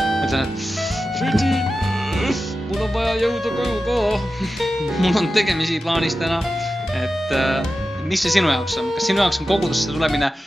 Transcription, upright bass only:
0, 0, Header, 1, 3, 480
1, 0, Start_track
1, 0, Tempo, 458716
1, 460, Time_signature, 4, 2, 24, 8
1, 10707, End_track
2, 0, Start_track
2, 0, Title_t, "Upright bass"
2, 0, Program_c, 0, 32
2, 0, Note_on_c, 0, 42, 99
2, 450, Note_off_c, 0, 42, 0
2, 465, Note_on_c, 0, 43, 97
2, 928, Note_off_c, 0, 43, 0
2, 940, Note_on_c, 0, 45, 100
2, 1405, Note_off_c, 0, 45, 0
2, 1414, Note_on_c, 0, 42, 87
2, 1882, Note_off_c, 0, 42, 0
2, 1892, Note_on_c, 0, 43, 93
2, 2361, Note_off_c, 0, 43, 0
2, 2373, Note_on_c, 0, 39, 83
2, 2841, Note_off_c, 0, 39, 0
2, 2851, Note_on_c, 0, 35, 89
2, 3160, Note_off_c, 0, 35, 0
2, 3338, Note_on_c, 0, 32, 77
2, 3805, Note_off_c, 0, 32, 0
2, 3820, Note_on_c, 0, 34, 87
2, 4285, Note_off_c, 0, 34, 0
2, 4299, Note_on_c, 0, 35, 83
2, 4765, Note_off_c, 0, 35, 0
2, 4779, Note_on_c, 0, 37, 84
2, 5245, Note_off_c, 0, 37, 0
2, 5259, Note_on_c, 0, 39, 82
2, 5725, Note_off_c, 0, 39, 0
2, 5741, Note_on_c, 0, 46, 89
2, 6206, Note_off_c, 0, 46, 0
2, 6228, Note_on_c, 0, 44, 91
2, 6690, Note_off_c, 0, 44, 0
2, 6704, Note_on_c, 0, 46, 98
2, 7168, Note_off_c, 0, 46, 0
2, 7184, Note_on_c, 0, 42, 77
2, 7648, Note_off_c, 0, 42, 0
2, 7660, Note_on_c, 0, 39, 92
2, 8126, Note_off_c, 0, 39, 0
2, 8138, Note_on_c, 0, 44, 89
2, 8310, Note_off_c, 0, 44, 0
2, 8310, Note_on_c, 0, 42, 59
2, 8456, Note_off_c, 0, 42, 0
2, 8462, Note_on_c, 0, 39, 63
2, 8605, Note_off_c, 0, 39, 0
2, 8611, Note_on_c, 0, 42, 89
2, 9081, Note_off_c, 0, 42, 0
2, 9103, Note_on_c, 0, 39, 81
2, 9567, Note_off_c, 0, 39, 0
2, 9586, Note_on_c, 0, 37, 89
2, 10048, Note_off_c, 0, 37, 0
2, 10068, Note_on_c, 0, 35, 81
2, 10529, Note_off_c, 0, 35, 0
2, 10550, Note_on_c, 0, 33, 90
2, 10707, Note_off_c, 0, 33, 0
2, 10707, End_track
3, 0, Start_track
3, 0, Title_t, "Muted upright bass strokes"
3, 3185, Note_on_c, 9, 29, 36
3, 3290, Note_off_c, 9, 29, 0
3, 10707, End_track
0, 0, End_of_file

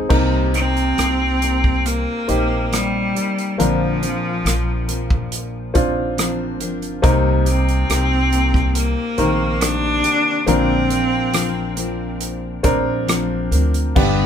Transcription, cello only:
0, 0, Header, 1, 2, 480
1, 0, Start_track
1, 0, Tempo, 875912
1, 57, Time_signature, 4, 2, 24, 8
1, 1497, Tempo, 860832
1, 5817, Tempo, 872093
1, 7897, End_track
2, 0, Start_track
2, 0, Title_t, "Cello"
2, 0, Program_c, 0, 42
2, 299, Note_on_c, 0, 60, 97
2, 1019, Note_on_c, 0, 58, 90
2, 1028, Note_off_c, 0, 60, 0
2, 1499, Note_on_c, 0, 55, 84
2, 1507, Note_off_c, 0, 58, 0
2, 1985, Note_on_c, 0, 53, 79
2, 1994, Note_off_c, 0, 55, 0
2, 2943, Note_off_c, 0, 53, 0
2, 4146, Note_on_c, 0, 60, 101
2, 4838, Note_off_c, 0, 60, 0
2, 4861, Note_on_c, 0, 58, 91
2, 5330, Note_on_c, 0, 62, 109
2, 5339, Note_off_c, 0, 58, 0
2, 5813, Note_on_c, 0, 60, 96
2, 5821, Note_off_c, 0, 62, 0
2, 6768, Note_off_c, 0, 60, 0
2, 7739, Note_on_c, 0, 59, 81
2, 7897, Note_off_c, 0, 59, 0
2, 7897, End_track
0, 0, End_of_file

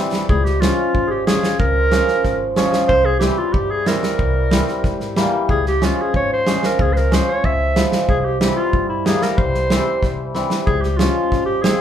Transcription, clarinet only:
0, 0, Header, 1, 2, 480
1, 0, Start_track
1, 0, Tempo, 648649
1, 218, Time_signature, 2, 2, 24, 8
1, 8733, End_track
2, 0, Start_track
2, 0, Title_t, "Clarinet"
2, 0, Program_c, 0, 71
2, 219, Note_on_c, 0, 68, 96
2, 332, Note_on_c, 0, 67, 89
2, 344, Note_off_c, 0, 68, 0
2, 450, Note_on_c, 0, 65, 89
2, 461, Note_off_c, 0, 67, 0
2, 787, Note_off_c, 0, 65, 0
2, 793, Note_on_c, 0, 68, 65
2, 819, Note_on_c, 0, 67, 94
2, 830, Note_off_c, 0, 68, 0
2, 936, Note_off_c, 0, 67, 0
2, 940, Note_on_c, 0, 68, 93
2, 1165, Note_off_c, 0, 68, 0
2, 1182, Note_on_c, 0, 70, 112
2, 1876, Note_off_c, 0, 70, 0
2, 2131, Note_on_c, 0, 72, 117
2, 2260, Note_on_c, 0, 68, 108
2, 2271, Note_off_c, 0, 72, 0
2, 2359, Note_off_c, 0, 68, 0
2, 2363, Note_on_c, 0, 67, 100
2, 2503, Note_on_c, 0, 65, 95
2, 2514, Note_off_c, 0, 67, 0
2, 2611, Note_on_c, 0, 67, 88
2, 2622, Note_off_c, 0, 65, 0
2, 2746, Note_on_c, 0, 68, 97
2, 2757, Note_off_c, 0, 67, 0
2, 2866, Note_on_c, 0, 70, 99
2, 2878, Note_off_c, 0, 68, 0
2, 3826, Note_off_c, 0, 70, 0
2, 4072, Note_on_c, 0, 68, 100
2, 4181, Note_off_c, 0, 68, 0
2, 4203, Note_on_c, 0, 67, 97
2, 4328, Note_on_c, 0, 65, 84
2, 4339, Note_off_c, 0, 67, 0
2, 4452, Note_on_c, 0, 68, 85
2, 4463, Note_off_c, 0, 65, 0
2, 4554, Note_off_c, 0, 68, 0
2, 4558, Note_on_c, 0, 73, 90
2, 4664, Note_off_c, 0, 73, 0
2, 4686, Note_on_c, 0, 72, 95
2, 4924, Note_on_c, 0, 70, 84
2, 4935, Note_off_c, 0, 72, 0
2, 5042, Note_on_c, 0, 68, 102
2, 5053, Note_off_c, 0, 70, 0
2, 5129, Note_on_c, 0, 72, 68
2, 5140, Note_off_c, 0, 68, 0
2, 5159, Note_on_c, 0, 70, 103
2, 5170, Note_off_c, 0, 72, 0
2, 5284, Note_on_c, 0, 72, 94
2, 5295, Note_off_c, 0, 70, 0
2, 5398, Note_on_c, 0, 73, 106
2, 5409, Note_off_c, 0, 72, 0
2, 5513, Note_on_c, 0, 76, 105
2, 5524, Note_off_c, 0, 73, 0
2, 5867, Note_off_c, 0, 76, 0
2, 5987, Note_on_c, 0, 68, 101
2, 6070, Note_off_c, 0, 68, 0
2, 6070, Note_on_c, 0, 68, 75
2, 6104, Note_on_c, 0, 67, 93
2, 6115, Note_off_c, 0, 68, 0
2, 6213, Note_off_c, 0, 67, 0
2, 6217, Note_on_c, 0, 67, 80
2, 6330, Note_off_c, 0, 67, 0
2, 6338, Note_on_c, 0, 65, 101
2, 6562, Note_off_c, 0, 65, 0
2, 6579, Note_on_c, 0, 64, 85
2, 6705, Note_on_c, 0, 68, 99
2, 6716, Note_off_c, 0, 64, 0
2, 6828, Note_on_c, 0, 70, 84
2, 6839, Note_off_c, 0, 68, 0
2, 6937, Note_on_c, 0, 72, 95
2, 6948, Note_off_c, 0, 70, 0
2, 7656, Note_off_c, 0, 72, 0
2, 7892, Note_on_c, 0, 68, 100
2, 8003, Note_on_c, 0, 67, 89
2, 8014, Note_off_c, 0, 68, 0
2, 8118, Note_on_c, 0, 65, 89
2, 8130, Note_off_c, 0, 67, 0
2, 8475, Note_off_c, 0, 65, 0
2, 8479, Note_on_c, 0, 67, 91
2, 8602, Note_on_c, 0, 68, 101
2, 8613, Note_off_c, 0, 67, 0
2, 8733, Note_off_c, 0, 68, 0
2, 8733, End_track
0, 0, End_of_file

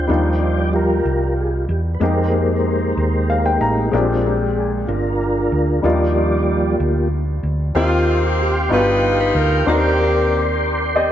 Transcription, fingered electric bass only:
0, 0, Header, 1, 2, 480
1, 0, Start_track
1, 0, Key_signature, -3, "major"
1, 0, Tempo, 639659
1, 65, Time_signature, 6, 3, 24, 8
1, 8338, End_track
2, 0, Start_track
2, 0, Title_t, "Fingered electric bass"
2, 0, Program_c, 0, 33
2, 71, Note_on_c, 0, 39, 85
2, 758, Note_off_c, 0, 39, 0
2, 790, Note_on_c, 0, 36, 69
2, 1238, Note_off_c, 0, 36, 0
2, 1266, Note_on_c, 0, 40, 66
2, 1487, Note_off_c, 0, 40, 0
2, 1506, Note_on_c, 0, 41, 87
2, 2196, Note_off_c, 0, 41, 0
2, 2231, Note_on_c, 0, 39, 76
2, 2679, Note_off_c, 0, 39, 0
2, 2708, Note_on_c, 0, 33, 68
2, 2928, Note_off_c, 0, 33, 0
2, 2950, Note_on_c, 0, 34, 88
2, 3638, Note_off_c, 0, 34, 0
2, 3664, Note_on_c, 0, 31, 74
2, 4116, Note_off_c, 0, 31, 0
2, 4142, Note_on_c, 0, 38, 62
2, 4365, Note_off_c, 0, 38, 0
2, 4381, Note_on_c, 0, 39, 84
2, 5074, Note_off_c, 0, 39, 0
2, 5102, Note_on_c, 0, 38, 72
2, 5554, Note_off_c, 0, 38, 0
2, 5577, Note_on_c, 0, 38, 68
2, 5802, Note_off_c, 0, 38, 0
2, 5816, Note_on_c, 0, 39, 92
2, 6511, Note_off_c, 0, 39, 0
2, 6535, Note_on_c, 0, 31, 79
2, 6990, Note_off_c, 0, 31, 0
2, 7016, Note_on_c, 0, 38, 77
2, 7241, Note_off_c, 0, 38, 0
2, 7257, Note_on_c, 0, 39, 85
2, 8338, Note_off_c, 0, 39, 0
2, 8338, End_track
0, 0, End_of_file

